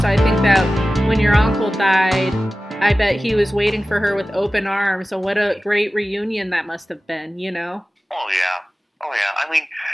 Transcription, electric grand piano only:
0.00 0.12 G3 medium
0.00 0.12 C4 medium
0.00 0.13 D4 medium
0.00 0.13 E4 medium
0.00 0.13 A4 medium
0.17 0.40 G3 medium
0.17 0.41 C4 medium
0.17 0.41 D4 medium
0.17 0.41 E4 medium
0.17 0.41 A4 loud
1.33 4.02 G3 medium
1.33 4.02 C4 medium
1.33 4.02 D4 medium
1.33 4.03 E4 medium
1.33 4.03 A4 loud
4.06 4.41 G3 medium
4.06 4.41 C4 medium
4.06 4.41 D4 medium
4.06 4.42 E4 medium
4.06 4.42 A4 loud
4.44 6.35 G3 medium
4.44 6.36 C4 medium
4.44 6.36 D4 medium
4.44 6.37 E4 medium
4.44 6.37 B4 medium
6.40 6.64 G3 medium
6.40 6.64 C4 medium
6.40 6.64 D4 medium
6.40 6.64 E4 medium
6.40 6.65 B4 loud

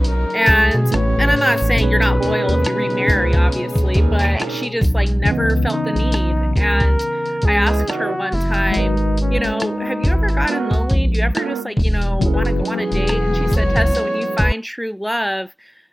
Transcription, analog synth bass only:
0.00 0.25 B1 medium
0.49 0.70 C#2 loud
0.74 0.91 B2 loud
0.94 1.14 A1 loud
1.18 1.34 A1 medium
1.61 1.78 A1 medium
1.80 2.19 B1 loud
2.24 2.33 D#2 soft
2.49 2.65 D#2 medium
3.09 3.49 C#2 loud
3.96 4.36 D#2 medium
4.82 5.22 B1 medium
5.27 5.66 C#2 loud
5.96 6.54 B1 medium
6.57 6.96 C#2 medium
7.44 7.83 C#2 medium
8.33 8.71 F#1 medium
8.76 9.39 G#1 medium
9.44 9.51 G#1 soft
10.05 10.44 G#1 medium
10.72 10.80 A#1 soft
10.92 11.31 A#1 medium
11.78 12.18 E1 loud
12.23 12.62 F#1 loud
12.92 13.50 E1 medium
13.53 13.92 F#1 medium
14.40 14.52 F#1 loud

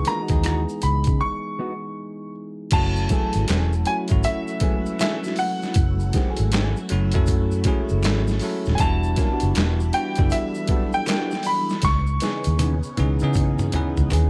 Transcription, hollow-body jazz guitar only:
0.07 0.22 D#3 medium
0.07 0.22 A#3 medium
0.07 0.22 D4 medium
0.07 0.23 F4 medium
0.22 0.42 E3 medium
0.22 0.43 B3 medium
0.22 0.43 D#4 medium
0.22 0.43 F#4 medium
0.44 0.61 E3 medium
0.44 0.62 B3 medium
0.44 0.62 D#4 medium
0.44 0.62 F#4 medium
1.59 1.72 E3 medium
1.59 1.72 B3 medium
1.59 1.73 D#4 medium
1.59 1.73 F#4 medium
3.10 3.46 E3 medium
3.10 3.46 A3 medium
3.10 3.47 C#4 medium
3.10 3.47 G#4 medium
3.48 3.72 E3 medium
3.48 3.73 A3 medium
3.48 3.73 C#4 medium
3.48 3.73 G#4 medium
4.62 4.75 E3 medium
4.62 4.76 A3 medium
4.62 4.76 C#4 medium
4.62 4.76 G#4 medium
5.00 5.17 E3 medium
5.00 5.18 A3 medium
5.00 5.18 C#4 medium
5.00 5.18 G#4 medium
6.15 6.29 D#3 medium
6.15 6.30 G#3 medium
6.15 6.30 C4 medium
6.15 6.31 G4 medium
6.29 6.50 E3 medium
6.29 6.51 A3 medium
6.29 6.51 C#4 medium
6.29 6.51 G#4 medium
6.53 6.77 E3 medium
6.53 6.77 A3 medium
6.53 6.77 C#4 medium
6.53 6.78 G#4 medium
7.66 7.80 E3 medium
7.66 7.80 A3 medium
7.66 7.80 C#4 medium
7.66 7.80 G#4 medium
8.04 8.21 E3 medium
8.04 8.21 A3 medium
8.04 8.22 C#4 medium
8.04 8.22 G#4 medium
9.17 9.32 F#3 medium
9.17 9.34 A#3 medium
9.17 9.34 C#4 medium
9.17 9.33 F4 medium
9.32 9.53 G3 medium
9.32 9.54 B3 medium
9.32 9.54 D4 medium
9.32 9.54 F#4 medium
9.55 9.80 G3 medium
9.55 9.80 B3 medium
9.55 9.81 D4 medium
9.55 9.81 F#4 medium
10.70 10.83 G3 medium
10.70 10.83 B3 medium
10.70 10.84 D4 medium
10.70 10.84 F#4 medium
11.07 11.32 G3 medium
11.07 11.32 B3 medium
11.07 11.32 D4 medium
11.07 11.32 F#4 medium
12.22 12.57 E3 medium
12.22 12.57 B3 medium
12.22 12.58 D#4 medium
12.22 12.58 G#4 loud
12.59 12.76 E3 medium
12.59 12.77 B3 medium
12.59 12.77 D#4 medium
12.59 12.77 G#4 medium
13.74 13.87 E3 medium
13.74 13.87 B3 medium
13.74 13.88 D#4 medium
13.74 13.88 G#4 medium
14.11 14.29 E3 medium
14.11 14.29 B3 medium
14.11 14.29 D#4 medium
14.11 14.30 G#4 medium

